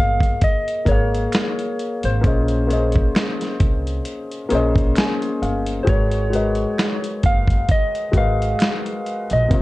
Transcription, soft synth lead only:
0.00 F5
0.44 D#5
0.89 C#5
2.05 C5
5.83 C5
5.89 C#5
7.26 F5
7.71 D#5
8.17 F5
9.33 D#5

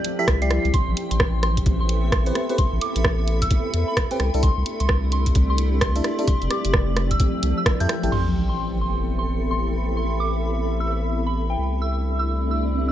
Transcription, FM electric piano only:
0.19 E4 G4 A4
0.42 E4 G4 D5
2.27 C4 G4 B4
2.50 C4 G4 B4
4.11 C4 G4 B4
4.34 D4 E4 A4
5.96 D4 E4 A4
6.19 D4 E4 A4
7.80 E4 G4 A4
8.03 E4 G4 A4

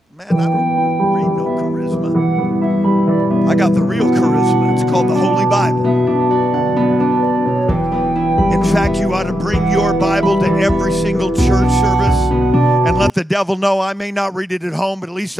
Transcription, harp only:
0.31 E3
0.53 B3
0.77 E4
0.99 B5
1.23 E3
1.46 B3
2.15 E3
2.38 B3
2.61 E4
2.84 B5
3.07 E3
3.30 B3
3.99 B3
4.23 D4
4.46 F#4
4.68 F#5
4.92 B3
5.15 D4
5.85 B3
6.07 D4
6.31 F#4
6.54 F#5
6.76 B3
7.00 D4
7.69 E3
7.92 B3
8.15 E4
8.38 B5
8.61 E3
8.84 B3
9.54 E3
9.77 B3
10.00 E4
10.23 B5
10.46 E3
10.69 B3
11.38 B3
11.62 D4
11.84 F#4
12.07 F#5
12.31 B3
12.54 D4

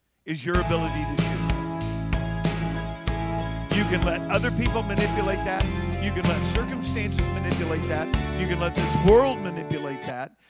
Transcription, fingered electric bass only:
0.55 A1
1.18 A1
1.81 A1
3.07 A1
3.71 A1
4.34 A1
5.61 F1
6.23 F1
6.87 F1
8.14 D2
8.77 D2

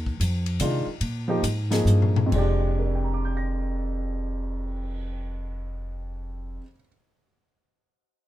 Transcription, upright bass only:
Already playing: D#2
0.20 F2
0.60 C3
0.87 muted upright bass stroke
1.01 A#2
1.43 G#2
1.85 G2
2.32 F1

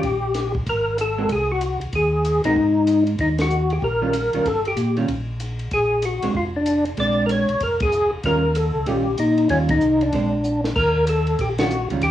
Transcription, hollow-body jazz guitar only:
1.18 G#3 C4 F#4 A#4
2.45 G#3 C4 F#4 A#4
4.02 D#3 G3 C#4 F4
4.34 D#3 G3 C#4 F4
4.97 D#3 G3 C#4 F4
6.23 G#3 C4 D4
6.98 G#3 C4 D4
8.25 D#3 G3 C#4 F4
8.88 D#3 G3 C#4 F4
9.51 D#3 G3 C#4 F4
10.14 G#3 C4 D4
11.59 D#3 G3 C#4 F4
11.91 D#3 G3 C#4 F4

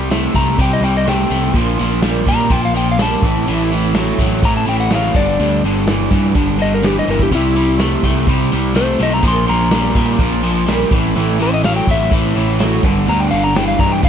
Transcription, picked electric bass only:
Already playing: C2
0.35 C2
0.58 C2
0.81 C2
1.30 C2
1.54 A#1
1.80 A#1
2.27 A#2
2.50 A#1
3.23 A1
3.48 A1
4.19 A1
4.43 A1
4.67 A1
5.15 G1
5.39 D2
5.64 G1
6.11 G2
6.35 G1
7.08 G1
7.32 C2
8.04 C2
8.27 C2
8.53 C2
9.00 B1
9.23 A#1
9.49 A#1
9.95 A#2
10.19 A#1
10.92 A1
11.16 A1
11.87 A1
12.12 A1
12.36 A1
12.84 G1
13.08 D2
13.32 G1
13.79 G2
14.04 G1

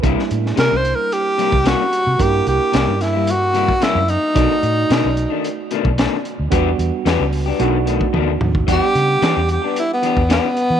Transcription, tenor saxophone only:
0.59 A#4
0.77 C5
0.95 A#4
1.13 G4
1.67 F#4
2.21 G4
2.48 G4
3.02 E4
3.31 F#4
3.83 E4
4.10 D#4
8.72 G4
9.51 G4
9.79 E4
9.93 B3
10.33 B3

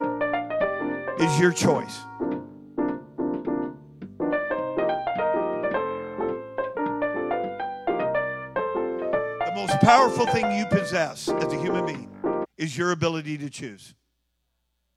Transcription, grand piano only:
Already playing: D4 A#4
0.21 D5
0.33 F5
0.50 D#5
0.61 G4 D5
0.80 C3 F3 A#3 D4
1.08 C5
1.20 F#4 A#4
1.62 C3 F#3 A3 A#3
2.20 C3 F3 A#3 D4
2.78 C3 F3 A#3 D4
3.18 C3 F3 A#3 D4
3.47 C3 F3 A#3 D4
4.20 D#3 F3 B3 D4
4.32 D5
4.50 D#4 C5
4.77 F3 A#3 D#4 G4 D#5
4.89 G5
5.07 F5
5.18 A#4 D#5
5.34 F3 A#3 D#4 G4
5.63 D5
5.74 A4 C5
6.18 G3 C4 F4 A4
6.58 C5
6.77 D4 A#4
7.02 D5
7.14 G3 C4 F4 A4
7.31 B4 F5
7.60 G5
7.87 F3 A#3 D#4 G4 F5
7.99 A#4 D#5
8.15 D5
8.56 A4 C5
8.74 G3 C4 F4 A4
9.02 D#5
9.13 A4 D5
9.41 F5
9.69 D5 G5
9.88 D5 A5
9.97 G3 C4 F4 A4
10.27 B4 G5
10.43 F5
10.72 D5
11.27 F3 A#3 D#4 G4
11.68 F3 A#3 D#4 G4
12.24 F3 A#3 D#4 G4

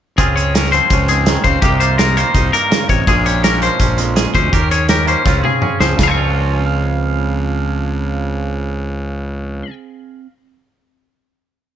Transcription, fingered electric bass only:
0.18 C#2
0.91 C#2
1.45 C#2
1.63 C2
2.34 C2
2.89 A1
3.08 A#1
3.80 A#1
4.35 D2
4.53 D#2
5.26 C#2
5.80 C#2
5.99 C#2

